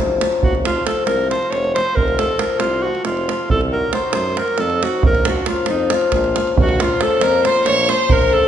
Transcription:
Already playing: F#1 F3 F4
0.21 F3 A#3 C#4 F4, davul high
0.32 davul high
0.42 F1 F#4, davul low
0.55 davul high
0.64 F3 A3 C4 F4, davul high
0.85 F3 A3 C4 F4 A4, davul high
1.06 C2 A#4, davul high
1.30 F3 A3 C4 F4 C5, davul high
1.43 davul high
1.51 F1 C#5, davul high
1.64 davul high
1.75 F3 A3 C4 F4 C5, davul high
1.96 F1 A#4, davul low
2.08 davul high
2.18 F3 A3 C4 F4 A4, davul high
2.39 F3 A3 C4 F4 A#4, davul high
2.59 C2 F4, davul high
2.83 F3 A3 C4 F4 F#4
2.95 davul high
3.05 F1 F4, davul high
3.17 davul high
3.29 F3 A3 C4 F4, davul high
3.49 C2 A4, davul low
3.61 davul high
3.72 F#3 C4 D#4 F#4 A#4
3.92 F#3 C4 D#4 F#4 C5, davul high
4.13 F#2 C5, davul high
4.37 F#3 C4 D#4 F#4 A#4, davul high
4.48 davul high
4.58 F2 A4, davul high
4.70 davul high
4.82 F#3 C4 D#4 F#4, davul high
5.03 A#1 A#4, davul low
5.15 davul high
5.25 F3 A#3 C#4 F4 F#4, davul high
5.36 davul high
5.46 F3 A#3 C#4 F4, davul high
5.56 davul high
5.66 F2 D#4, davul high
5.90 F3 A#3 C#4 F4, davul high
6.01 davul high
6.12 A#1 F4, davul high, davul low
6.24 davul high
6.35 F3 A#3 C#4 F4, davul high
6.47 davul high
6.57 A#1 F#4, davul low
6.61 F#4
6.69 davul high
6.79 F3 A#3 C#4 F4, davul high
6.99 F3 A#3 C#4 F4 A4, davul high
7.20 F2 A#4, davul high
7.44 F3 A#3 C#4 F4 C5, davul high
7.56 davul high
7.65 A#1 C#5, davul high
7.77 davul high
7.88 F3 A#3 C#4 F4 C5, davul high
8.09 A#1 A#4, davul low
8.22 davul high
8.32 F3 A#3 C#4 F4 A4

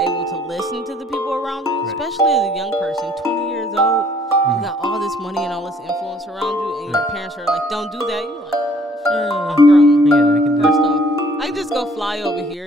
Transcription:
0.06 F4 A5
0.59 A4 C5 D6
1.13 A4 C5 C6
1.66 F4 A#5
2.19 A#4 D5 G5
2.72 A#4 D5
2.98 A5
3.25 E4 A#5
3.77 C5 G5 E6
4.31 C5 G5 D6
4.84 F4 C6
5.37 C5 F5 A5
5.89 C5 F5
6.41 A4 C6
6.94 D#5 F5 F6
7.47 D#5 F5 D#6
8.00 A#4 D6
8.53 D5 F5 G6
9.05 D5 F5 F6
9.31 C6
9.58 D4 D6
10.11 D5 F5 F6
10.63 D#4 A#4 G5 D#6
11.18 F4 D6
11.71 A#4 F5
12.25 F4 A4 F5

